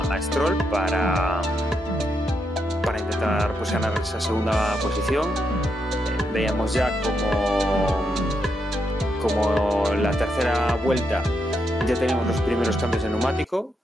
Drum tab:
CC |----------------|----------------|x---------------|----------------|
SH |x-xx-xx-x-xxx-x-|x-xx-xx-x-xxx-x-|x-xx-xx-x-xxx-x-|x-xx-xx-x-xxx-x-|
SD |----r-------r---|----r-------r---|----r-------r---|----r-------r---|
T2 |-------o-----o--|-------o--o-----|-------o-----o--|-------o--o-----|
BD |o---o---o---o---|o---o---o---o---|o---o---o---o---|o---o---o---o---|

CC |----------------|----------------|
SH |x-xx-xx-x-xxx-x-|x-xx-xx-x-xxx-x-|
SD |----r-------r---|----r-------r---|
T2 |-------o-----o--|-------o--o-----|
BD |o---o---o---o---|o---o---o---o---|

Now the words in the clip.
a Stroll para, para intentar pues ganar esa segunda posición veíamos ya como, como la tercera vuelta ya teníamos los primeros cambios de neumático.